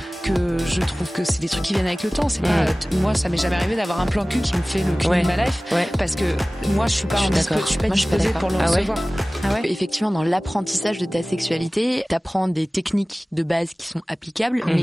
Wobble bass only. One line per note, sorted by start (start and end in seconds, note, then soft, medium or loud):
0.25 0.47 G1 loud
0.49 0.70 E1 medium
0.72 1.04 D2 medium
1.52 1.63 G1 medium
2.11 2.20 E1 medium
2.22 2.33 D2 loud
2.35 2.43 D2 loud
2.45 2.67 D2 medium
2.68 2.90 F1 medium
2.91 3.36 D2 loud
3.38 3.72 C2 medium
3.98 4.19 F1 loud
4.21 4.42 D2 medium
4.44 4.76 C2 loud
4.78 5.22 D2 loud
5.24 5.46 C2 medium
5.94 6.05 D2 loud
6.07 6.15 D2 loud
6.17 6.39 D2 medium
6.40 6.62 F1 medium
6.64 7.08 D2 loud
7.10 7.44 C2 medium
7.69 7.91 F1 loud
7.93 8.14 D2 loud
8.16 8.48 C2 medium
8.50 8.71 D2 loud
8.73 9.18 F1 loud
9.19 9.41 D2 loud
9.43 9.54 C2 loud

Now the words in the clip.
que je trouve que c'est des trucs qui viennent avec le temps. C'est pas Mm. moi ça m'est jamais arrivé d'avoir un plan cul qui me fait le cul Ouais. de ma life Ouais. parce que moi je suis pas Je en suis dispo- je suis pas Moi, je suis pas disposée pour le Ah ouais. Ah ouais. Effectivement, dans l'apprentissage de ta sexualité, t'apprends des techniques de base qui sont applicables, mais